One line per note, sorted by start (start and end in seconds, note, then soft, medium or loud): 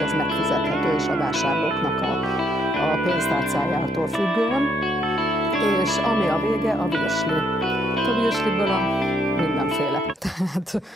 0.00 1.30 C#2 medium
0.00 0.29 D4 medium
0.00 0.31 B4 medium
0.29 0.64 E4 medium
0.29 0.66 A4 medium
0.64 1.34 D4 medium
0.64 1.20 F#4 medium
1.20 1.37 E4 medium
1.34 1.67 A1 medium
1.34 1.69 E4 medium
1.34 1.70 B4 medium
1.69 2.70 C2 medium
1.69 2.24 A4 medium
2.04 2.39 F#4 medium
2.23 2.71 G4 medium
2.39 2.74 E4 medium
2.74 3.07 D2 medium
2.74 3.09 D4 medium
2.74 3.08 B4 medium
3.09 4.17 C2 loud
3.09 3.44 E4 medium
3.09 3.76 C5 medium
3.44 4.13 D4 medium
4.13 4.48 E4 medium
4.13 4.50 D5 medium
4.48 5.49 D2 medium
4.48 4.98 C#5 medium
4.83 5.17 F#4 medium
5.03 5.56 A4 medium
5.18 5.53 E4 medium
5.53 6.88 C#2 medium
5.53 5.88 D4 medium
5.53 5.89 C#5 medium
5.88 6.23 E4 medium
5.88 6.55 D5 medium
6.23 6.92 D4 medium
6.92 7.26 A1 medium
6.92 7.27 E4 medium
6.92 7.29 B4 medium
7.27 8.28 C2 medium
7.27 7.63 A4 medium
7.62 7.96 F#4 medium
7.62 7.98 B4 medium
7.97 8.32 E4 medium
7.97 8.33 C5 medium
8.31 8.65 D2 medium
8.31 8.67 D4 medium
8.31 8.69 A4 medium
8.67 9.75 C2 medium
8.67 9.02 E4 medium
8.67 9.34 G4 medium
9.02 9.71 D4 medium
9.39 10.10 A4 medium
9.71 10.06 E4 medium
10.06 10.14 D2 medium
10.06 10.14 C#5 medium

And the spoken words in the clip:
ez megfizethető is a vásárlóknak a, a pénztárcájától függően, és ami a vége, a virsli. A virsliből a mindenféle, tehát